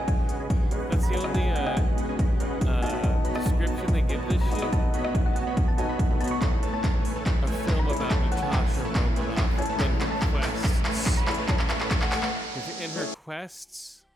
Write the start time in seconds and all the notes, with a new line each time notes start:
Already playing: C#2 C#3 G#3 B3 C#4 D#4 F#4 G#4 B4 C#5 D#5 G#5
0.08 G#5, kick, closed hi-hat
0.19 C#2 C#4 G#4 B4 D#5 F#5
0.29 closed hi-hat
0.40 C#2 C#4 G#4 B4 D#5 G#5
0.50 C#2, kick, closed hi-hat
0.71 C#2 C#4 G#4 B4 D#5 F#5, closed hi-hat
0.92 kick, closed hi-hat
1.03 C#2 C#4 G#4 B4 D#5 F#5 B5
1.12 B3 C#4 F#4 G#4 C#5, closed hi-hat
1.17 closed hi-hat
1.20 C#2 C#4 G#4 B4 D#5 G#5, cross-stick, closed hi-hat
1.33 B3 C#4 F#4 G#4 C#5 G#5, kick, closed hi-hat
1.56 C#2 C#4 G#4 B4 D#5 F#5 G#5, closed hi-hat
1.66 G#5, cross-stick
1.77 kick, closed hi-hat
1.88 C#4 G#4 B4 D#5 F#5
1.98 closed hi-hat
2.09 C#4 G#4 B4 D#5 G#5
2.19 C#2 C#4 G#4 B4 D#5 F#5, kick, closed hi-hat
2.40 C#2 C#4 G#4 B4 D#5 F#5, closed hi-hat
2.61 kick, closed hi-hat
2.72 C#2 C#4 G#4 B4 D#5 F#5
2.81 A3 B3 D#4 F#4 A4 D#5 A5, closed hi-hat
2.86 closed hi-hat
2.90 B1 B3 F#4 C#5 D#5 B5, closed hi-hat
3.02 B3 D#4 F#4 A4 D#5, kick, closed hi-hat
3.25 B1 B3 F#4 C#5 D#5 B5, closed hi-hat
3.35 A5, cross-stick
3.46 A5, kick, closed hi-hat
3.57 B1 B3 F#4 C#5 D#5 A5
3.67 closed hi-hat
3.78 B1 B3 F#4 C#5 D#5 B5
3.88 B3 F#4 C#5 D#5 G#5, kick, closed hi-hat
4.09 B1 B3 F#4 C#5 D#5 A5, closed hi-hat
4.30 kick, closed hi-hat
4.41 B1 B3 F#4 C#5 D#5 G#5 B5
4.50 B3 D#4 F#4 A4 D#5, closed hi-hat
4.55 closed hi-hat
4.59 B1 B3 F#4 C#5 D#5 B5, cross-stick, closed hi-hat
4.71 B3 D#4 F#4 A4 C#5 D#5 A5, kick, closed hi-hat
4.94 B1 B3 F#4 C#5 D#5 B5, closed hi-hat
5.05 cross-stick
5.15 kick, closed hi-hat
5.26 B3 F#4 C#5 D#5 F#5 A5
5.36 F#5, closed hi-hat
5.47 B1 B3 F#4 C#5 D#5 B5
5.57 B3 D#5, kick, closed hi-hat
5.68 A5
5.77 B3 D#4 F#4 A4 C#5 D#5 G#5 A5, closed hi-hat
5.89 B1 B3 F#4 C#5 D#5 B5
5.99 kick, closed hi-hat
6.09 B3 D#4 F#4 A4 C#5 D#5 F#5 B5
6.20 B1 B3 F#4 C#5 D#5 A5 B5, closed hi-hat
6.24 closed hi-hat
6.28 C#6, closed hi-hat
6.40 E3 A3 C#4 E4 G#4 A4 B4 C#5, kick, clap, closed hi-hat, riser
6.63 A3 A4 B4 C#5 A5, closed hi-hat
6.74 A5
6.84 A5, kick, clap, closed hi-hat
6.95 A3 A4 B4 C#5 G#5
7.05 open hi-hat
7.16 A3 A4 B4 C#5 A5
7.26 F#5, kick, clap, closed hi-hat
7.47 A3 A4 B4 C#5 G#5, closed hi-hat
7.68 kick, clap, closed hi-hat
7.79 A3 A4 B4 C#5 F#5 B5
7.89 A3 C#4 E4 G#4 C#5, closed hi-hat
7.93 closed hi-hat
7.97 A3 A4 B4 C#5 A5, closed hi-hat
8.09 A3 C#4 E4 G#4 A4 B4 C#5 G#5 A5, kick, clap, closed hi-hat
8.13 C#5
8.32 A3 A4 B4 C#5 F#5 A5, closed hi-hat
8.43 A5
8.53 kick, clap, closed hi-hat
8.64 A3 A4 B4 C#5 G#5
8.74 open hi-hat
8.85 A3 A4 B4 C#5 A5
8.95 C#5 F#5, kick, clap, closed hi-hat
9.16 A3 A4 B4 C#5 G#5, closed hi-hat
9.37 kick, clap, closed hi-hat
9.48 A3 A4 B4 C#5 F#5
9.57 A3 C#4 E4 G#4 C#5 A5, closed hi-hat
9.62 closed hi-hat
9.66 A3 A4 B4 C#5 A5, closed hi-hat
9.78 G#3 A3 C#4 E4, kick, clap, closed hi-hat
9.82 C#5
10.01 A3 A4 B4 C#5 A5, clap, closed hi-hat
10.12 A5
10.22 A5, kick, clap, closed hi-hat
10.33 A3 A4 B4 C#5 G#5
10.43 clap, open hi-hat
10.54 A3 A4 B4 C#5 A5
10.64 A3 A4 B4 C#5 F#5, kick, clap, closed hi-hat
10.85 A3 A4 B4 C#5 G#5, clap, closed hi-hat
11.06 kick, clap, closed hi-hat
11.17 A3 A4 B4 C#5 F#5 B5
11.26 A3 C#4 E4 G#4 C#5, clap, closed hi-hat
11.31 closed hi-hat
11.34 A3 A4 B4 C#5 A5, closed hi-hat
11.47 A3 C#4 E4 G#4 C#5 A5, kick, clap, closed hi-hat
11.59 clap
11.70 A3 A4 B4 C#5 A5, clap, closed hi-hat
11.80 clap
11.91 kick, clap, closed hi-hat
12.02 A3 A4 B4 C#5 F#5 G#5, clap
12.12 F#5, clap, open hi-hat
12.23 A3 A4 B4 C#5 A5, clap
12.96 A3 C#4 E4 G#4 C#5